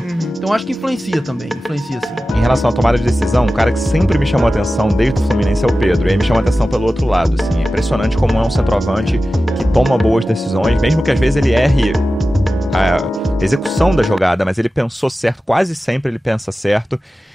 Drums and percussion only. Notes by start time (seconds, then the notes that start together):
0.09 shaker
0.21 shaker
0.35 shaker
0.46 shaker
0.61 shaker
0.73 shaker
0.87 shaker
0.99 shaker
1.13 cross-stick, shaker
1.25 shaker
1.40 shaker
1.51 cross-stick, shaker
1.65 cross-stick
1.77 shaker
1.92 shaker
2.03 cross-stick, shaker
2.17 cross-stick, shaker
2.29 kick, shaker
2.44 shaker
2.55 shaker
2.70 shaker
2.81 kick, shaker
2.96 shaker
3.08 shaker
3.22 cross-stick, shaker
3.34 kick, shaker
3.48 cross-stick, shaker
3.60 cross-stick, shaker
3.86 kick, shaker
4.01 mid tom, shaker
4.12 cross-stick, shaker
4.26 shaker
4.38 kick, shaker
4.53 shaker
4.64 shaker
4.79 shaker
4.90 kick, shaker
5.05 shaker
5.17 shaker
5.30 cross-stick, shaker
5.42 kick, shaker
5.57 shaker
5.68 cross-stick, shaker
5.83 cross-stick
5.94 kick, shaker
6.09 mid tom, shaker
6.21 cross-stick, shaker
6.35 cross-stick, shaker
6.47 kick, shaker
6.61 shaker
6.73 shaker
6.87 shaker
6.99 kick, shaker
7.14 shaker
7.25 shaker
7.39 cross-stick, shaker
7.51 kick, shaker
7.66 cross-stick, shaker
7.77 cross-stick, shaker
8.03 kick, shaker
8.18 mid tom, shaker
8.29 cross-stick, shaker
8.44 shaker
8.55 kick, shaker
8.70 shaker
8.81 shaker
8.96 shaker
9.07 kick, shaker
9.22 shaker
9.34 shaker
9.48 cross-stick, shaker
9.60 kick, shaker
9.74 shaker
9.86 cross-stick, shaker
10.00 cross-stick
10.64 kick, shaker
10.79 shaker
10.90 shaker
11.05 shaker
11.16 kick, shaker
11.31 shaker
11.43 shaker
11.57 cross-stick, shaker
11.69 kick, shaker
11.83 cross-stick, shaker
11.95 cross-stick, shaker
12.21 kick, shaker
12.35 mid tom, shaker
12.47 cross-stick, shaker
12.61 shaker
12.73 kick, shaker
12.87 shaker
12.99 shaker
13.13 shaker
13.25 kick, shaker
13.40 shaker
13.51 shaker
13.65 cross-stick, shaker
13.77 kick, shaker
13.92 shaker
14.03 cross-stick, shaker